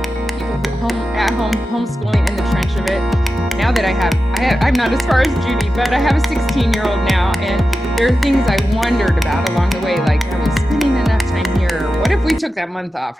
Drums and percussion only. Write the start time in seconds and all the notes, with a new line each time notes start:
0.04 finger snap
0.29 finger snap
0.40 high bongo, low bongo
0.54 mid tom
0.64 finger snap, mid tom, low bongo
0.90 finger snap, high bongo
1.28 finger snap
1.39 low bongo
1.53 finger snap
1.78 high tom
1.89 mid tom
2.03 mid tom
2.13 kick
2.27 finger snap
2.38 high bongo, low bongo, muted conga
2.52 mid tom, high conga, low conga
2.63 finger snap, kick, mid tom, low bongo, high conga
2.76 muted conga, high conga
2.88 finger snap, high bongo
3.12 kick, low bongo, muted conga
3.27 finger snap
3.38 low conga
3.51 finger snap, muted conga, high conga
3.62 kick, high bongo
3.76 finger snap, high bongo
3.87 low bongo
4.02 muted conga
4.12 finger snap, kick
4.37 finger snap, high bongo, muted conga
4.50 mid tom, high conga, low conga
4.61 kick, mid tom, low bongo, high conga
4.75 finger snap, muted conga, high conga
4.86 high bongo
5.00 finger snap
5.11 kick, muted conga
5.25 finger snap
5.36 low bongo, low conga
5.49 muted conga, high conga
5.61 finger snap, kick, low conga
5.75 low bongo, high conga, low conga
5.86 finger snap, low bongo
5.99 muted conga
6.10 kick
6.24 finger snap
6.35 high bongo, low bongo, muted conga
6.49 finger snap, mid tom, high conga, low conga
6.60 kick, mid tom, low bongo, high conga
6.74 finger snap, muted conga, high conga
6.85 high bongo
7.09 finger snap, kick, low bongo, muted conga
7.34 finger snap, low conga
7.48 muted conga, high conga
7.59 kick, high bongo
7.73 finger snap, high bongo
7.84 low bongo
7.98 finger snap, muted conga
8.09 kick
8.23 finger snap
8.33 high bongo, muted conga
8.48 mid tom, high conga, low conga
8.58 finger snap, kick, mid tom, low bongo, high conga
8.72 muted conga, high conga
8.82 finger snap, high bongo
9.08 kick, muted conga
9.22 finger snap
9.32 low bongo, low conga
9.46 finger snap, muted conga, high conga
9.57 kick, low conga
9.71 finger snap, low bongo, high conga, low conga
9.83 low bongo
9.96 mid tom, muted conga
10.07 kick
10.21 finger snap
10.31 high bongo, low bongo, muted conga
10.46 mid tom, high conga, low conga
10.56 finger snap, kick, mid tom, low bongo, high conga
10.71 muted conga, high conga
10.81 finger snap, high bongo
11.06 kick, low bongo, muted conga
11.20 finger snap
11.32 low conga
11.45 finger snap, muted conga, high conga
11.55 kick, high bongo
11.69 finger snap, high bongo
11.80 low bongo
11.94 muted conga
12.05 finger snap, kick
12.30 finger snap, high bongo, muted conga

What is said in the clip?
people who home at home homeschooling in the trench of it. Now that I have, I have, I'm not as far as Judy, but I have a 16 year old now, and there are things I wondered about along the way, like, are we spending enough time here? What if we took that month off?